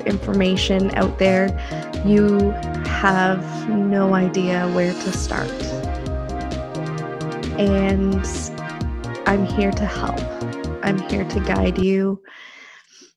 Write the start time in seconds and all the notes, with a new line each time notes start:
Already playing: G#3 A#3 C#4 C#5
0.11 A#1 C5, kick, snare, closed hi-hat
0.22 A#2
0.34 A#1 A#3 C#4 G#4 A#4, closed hi-hat
0.45 A#3 C#4 G#4, closed hi-hat
0.56 A#1, kick, closed hi-hat
0.80 A#1 A#3 C#4 G#4, closed hi-hat
0.91 A#1 A#3 C#4 G4, closed hi-hat
1.02 A#1, kick, snare, closed hi-hat
1.25 A#2 A#3 C#4 G#4 F5, open hi-hat
1.37 A#3 C#4 G#4, closed hi-hat
1.48 D#2 D#3 D#4 F4 A#4, kick, closed hi-hat
1.71 D#3 A#3 D#4 F4 D#5, closed hi-hat
1.82 closed hi-hat
1.94 D#2 D#5, kick, snare, closed hi-hat
2.06 D#3
2.17 D#2 A#3 D#4 F4 F5, closed hi-hat
2.28 A#3 D#4 F4, closed hi-hat
2.40 D#2, kick, closed hi-hat
2.63 D#2 A#3 D#4 F4, closed hi-hat
2.74 D#2 A#3 D#4 F4, closed hi-hat
2.86 D#2, kick, snare, closed hi-hat
3.08 D#3 A#3 D#4 F4, open hi-hat
3.20 A#3 D#4 G4, closed hi-hat
3.31 G#4
3.54 A#3 D#4 F4
4.00 A#3 D#4 F4
4.12 A#3 D#4 F4
4.23 reverse cymbal
4.46 A#3 D#4 F4
4.57 A#3 D#4 F4
4.92 A#3 D#4 F4
5.03 A#3 D#4 G#4
5.15 C2 C3 C4 D#4 G4, kick, closed hi-hat, crash, impact
5.37 C3 C4 D#4 G4 A#4, closed hi-hat
5.49 C5, closed hi-hat
5.60 C2 D#5, snare, closed hi-hat
5.72 C3
5.83 C2 C4 D#4 G4 F5, kick, closed hi-hat
5.95 closed hi-hat
6.06 C2 D#5, kick, closed hi-hat
6.29 C2 C4 D#4 G4 F5, closed hi-hat
6.40 C2, closed hi-hat
6.52 C2 D#5, snare, closed hi-hat
6.75 D#3 A#3 D#4 F4 G4 A#4, closed hi-hat
6.86 closed hi-hat
6.98 closed hi-hat
7.21 D#3 D#4 F4 G4, closed hi-hat
7.32 closed hi-hat
7.44 D#2, snare, closed hi-hat
7.55 D#3
7.66 D#2 D#4 F4 G4, kick, closed hi-hat
7.78 closed hi-hat
7.89 D#2, kick, closed hi-hat
8.12 D#2 D#4 F4 G4, kick, closed hi-hat
8.24 D#2, closed hi-hat
8.35 D#2, snare, closed hi-hat
8.58 D#3 D#4 F4 G4, closed hi-hat
8.69 closed hi-hat
8.81 A#1 A#3 C#4, kick, closed hi-hat
9.04 A#2 C#4 F4 A#4, closed hi-hat
9.15 C5, closed hi-hat
9.27 A#1 D#5, snare, closed hi-hat
9.38 A#2
9.50 A#1 C#4 F4 A#4 F5, kick, closed hi-hat
9.61 closed hi-hat
9.72 A#1 D#5, kick, closed hi-hat
9.95 A#1 C#4 F4 G#4 F5, closed hi-hat
10.07 A#1, closed hi-hat
10.18 A#1 D#5, snare, closed hi-hat
10.41 A#2 C#4 F4 A#4, closed hi-hat
10.53 closed hi-hat
10.64 D#2 D#3 A#3 G4, closed hi-hat
10.87 D#3 D#4 F4 G4, closed hi-hat
10.98 closed hi-hat
11.10 D#2, snare, closed hi-hat
11.21 D#3
11.33 D#2 D#4 F4 G4, kick, closed hi-hat
11.45 closed hi-hat
11.56 D#2, kick, closed hi-hat
11.79 D#2 D#4 F4 G4, kick, closed hi-hat